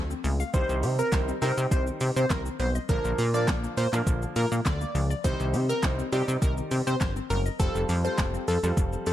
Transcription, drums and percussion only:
0.10 shaker medium
0.24 open hi-hat medium
0.24 shaker medium
0.40 shaker medium
0.54 kick loud
0.54 closed hi-hat medium
0.54 shaker medium
0.70 shaker medium
0.83 open hi-hat medium
0.83 shaker medium
0.99 shaker medium
1.12 kick loud
1.12 snare medium
1.12 clap loud
1.12 closed hi-hat medium
1.12 shaker medium
1.28 shaker medium
1.42 open hi-hat medium
1.42 shaker medium
1.58 shaker medium
1.71 kick loud
1.71 closed hi-hat medium
1.71 shaker medium
1.87 shaker medium
2.01 open hi-hat medium
2.01 shaker medium
2.17 shaker medium
2.30 kick loud
2.30 snare medium
2.30 clap loud
2.30 closed hi-hat medium
2.30 shaker medium
2.46 shaker medium
2.60 open hi-hat medium
2.60 shaker soft
2.75 shaker medium
2.89 kick loud
2.89 closed hi-hat medium
2.89 shaker medium
3.05 shaker medium
3.18 open hi-hat medium
3.18 shaker medium
3.34 shaker medium
3.48 kick loud
3.48 snare loud
3.48 clap loud
3.48 closed hi-hat medium
3.48 shaker medium
3.64 shaker medium
3.77 open hi-hat medium
3.77 shaker medium
3.93 clap medium
3.93 shaker medium
4.07 kick loud
4.07 closed hi-hat medium
4.07 shaker medium
4.22 shaker soft
4.36 open hi-hat medium
4.36 shaker medium
4.52 shaker medium
4.66 kick loud
4.66 snare medium
4.66 clap loud
4.66 closed hi-hat medium
4.66 shaker medium
4.81 shaker medium
4.95 open hi-hat medium
4.95 shaker soft
5.11 shaker medium
5.24 kick loud
5.24 closed hi-hat medium
5.24 shaker medium
5.40 shaker medium
5.54 open hi-hat medium
5.54 shaker medium
5.70 shaker medium
5.83 kick loud
5.83 snare medium
5.83 clap loud
5.83 closed hi-hat medium
5.83 shaker medium
5.99 shaker medium
6.13 open hi-hat medium
6.13 shaker medium
6.28 shaker medium
6.42 kick loud
6.42 closed hi-hat medium
6.42 shaker medium
6.58 shaker soft
6.71 open hi-hat medium
6.71 shaker medium
6.87 shaker medium
7.01 kick loud
7.01 snare loud
7.01 clap loud
7.01 closed hi-hat medium
7.01 shaker medium
7.16 shaker medium
7.30 open hi-hat medium
7.30 shaker medium
7.46 shaker medium
7.60 kick loud
7.60 closed hi-hat medium
7.60 shaker medium
7.75 shaker medium
7.89 open hi-hat medium
7.89 shaker medium
8.05 shaker medium
8.18 kick loud
8.18 snare loud
8.18 clap loud
8.18 closed hi-hat medium
8.18 shaker medium
8.34 shaker soft
8.48 open hi-hat medium
8.48 shaker medium
8.64 shaker medium
8.77 kick loud
8.77 closed hi-hat medium
8.77 shaker medium
8.93 shaker soft
9.06 open hi-hat medium
9.06 shaker medium

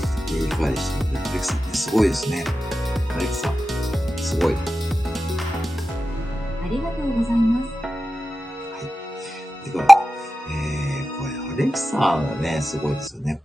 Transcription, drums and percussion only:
0.03 kick loud
0.03 tambourine medium
0.17 tambourine soft
0.17 high conga medium
0.28 open hi-hat loud
0.41 tambourine medium
0.51 kick loud
0.51 clap loud
0.51 tambourine medium
0.66 tambourine soft
0.76 open hi-hat loud
0.90 tambourine medium
1.01 kick loud
1.01 tambourine medium
1.15 tambourine soft
1.25 open hi-hat loud
1.25 high conga medium
1.39 tambourine medium
1.49 kick loud
1.49 clap loud
1.49 tambourine medium
1.63 tambourine soft
1.74 open hi-hat loud
1.74 high conga medium
1.88 cross-stick medium
1.88 open hi-hat medium
1.88 tambourine medium
1.98 kick loud
1.98 tambourine medium
2.12 tambourine soft
2.12 high conga medium
2.23 open hi-hat loud
2.37 tambourine medium
2.47 kick loud
2.47 clap loud
2.47 tambourine medium
2.61 tambourine soft
2.71 cross-stick medium
2.71 open hi-hat loud
2.85 tambourine medium
2.96 kick loud
2.96 tambourine medium
3.10 cross-stick medium
3.10 tambourine soft
3.20 open hi-hat loud
3.20 high conga medium
3.34 tambourine medium
3.45 kick loud
3.45 clap loud
3.45 tambourine medium
3.58 tambourine soft
3.69 open hi-hat loud
3.83 tambourine medium
3.93 kick loud
3.93 tambourine medium
4.08 tambourine soft
4.08 high conga medium
4.18 open hi-hat loud
4.31 kick medium
4.31 tambourine medium
4.42 kick loud
4.42 clap loud
4.42 tambourine medium
4.56 tambourine soft
4.67 open hi-hat loud
4.81 tambourine medium
4.91 kick loud
4.91 tambourine medium
5.05 tambourine soft
5.05 high conga medium
5.15 open hi-hat loud
5.15 high conga medium
5.29 tambourine medium
5.40 clap loud
5.40 tambourine medium
5.54 tambourine soft
5.64 open hi-hat loud
5.64 high conga loud
5.78 cross-stick medium
5.78 open hi-hat medium
5.78 tambourine medium

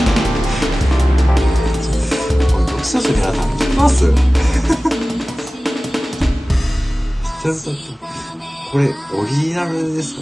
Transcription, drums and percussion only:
0.06 snare loud
0.06 closed hi-hat medium
0.16 snare loud
0.16 closed hi-hat medium
0.25 kick loud
0.25 closed hi-hat medium
0.35 snare medium
0.44 closed hi-hat medium
0.54 kick medium
0.62 snare loud
0.62 closed hi-hat medium
0.72 snare medium
0.81 kick loud
0.81 closed hi-hat medium
0.91 snare soft
1.00 closed hi-hat medium
1.18 snare medium
1.18 closed hi-hat medium
1.37 snare loud
1.37 closed hi-hat medium
1.47 snare soft
1.56 closed hi-hat medium
1.66 snare soft
1.74 kick loud
1.74 closed hi-hat medium
1.93 closed hi-hat medium
2.03 kick medium
2.11 snare loud
2.11 closed hi-hat medium
2.21 closed hi-hat soft
2.30 kick loud
2.30 closed hi-hat medium
2.40 snare medium
2.49 closed hi-hat medium
2.67 snare soft
2.67 closed hi-hat medium
2.78 snare soft
2.86 closed hi-hat medium
2.96 snare soft
3.05 snare loud
3.05 closed hi-hat medium
3.15 snare soft
3.23 kick loud
3.23 closed hi-hat medium
3.33 snare soft
3.42 closed hi-hat medium
3.52 kick medium
3.61 snare loud
3.61 closed hi-hat medium
3.71 snare medium
3.79 kick medium
3.79 closed hi-hat medium
3.89 snare soft
3.98 closed hi-hat medium
4.17 snare medium
4.17 closed hi-hat medium
4.35 snare loud
4.35 closed hi-hat medium
4.45 snare soft
4.54 closed hi-hat medium
4.64 snare soft
4.72 kick loud
4.72 closed hi-hat medium
4.91 snare loud
4.91 closed hi-hat medium
5.01 snare medium
5.10 kick medium
5.10 closed hi-hat medium
5.20 snare soft
5.28 kick loud
5.28 closed hi-hat medium
5.38 snare medium
5.47 closed hi-hat medium
5.66 snare loud
5.66 closed hi-hat medium
5.76 snare soft
5.84 kick medium
5.84 closed hi-hat medium
5.94 snare loud
5.94 closed hi-hat medium
6.03 snare soft
6.13 kick loud
6.13 closed hi-hat medium
6.21 kick loud
6.21 snare medium
6.50 kick loud
6.50 crash medium

